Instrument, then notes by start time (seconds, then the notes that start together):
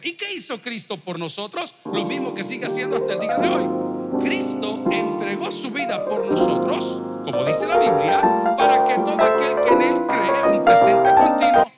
grand piano
1.85 D#2 D3
1.92 G3 F4
2.63 D#3 A#3 G4
2.83 G4
2.92 A#4
3.01 C5
3.10 D5
3.19 D#5
3.29 F5
3.37 G#2 D#3 F#3 A#3
3.41 C4 F4
4.12 C3 G#3 C4 D4 F#4
4.85 D#2 D3 G3 F4
5.79 F5
5.89 D#5
5.98 D5
6.07 C5
6.16 A#4
6.27 G#2 G4
6.32 D#3 F#3
6.37 A#3 C4 F4
7.33 C5 D5
7.47 A#4 D#5
7.60 G#4
7.72 F#4 A4 A#4 F5
7.86 G2
8.08 G5
8.19 G5 A5
8.23 G3 A3 A#3 F4
8.46 F5
8.60 D2 A#4 D5 G5
8.97 G3 A3 A#3 F4
9.19 A4 C5 E5
9.34 D2
9.57 D5
9.65 A#4 B4
9.70 F3 C4 D4 E4 F4
10.09 C#2
10.29 C#5
10.43 F3 A#3 B3 C#4 D#4 D#5
10.67 A#4 D5 F5
10.81 C2 C3
11.05 G5
11.17 A#3 C4 D4 D#4 A5
11.42 F5
11.54 G1 A#4 D#5 G5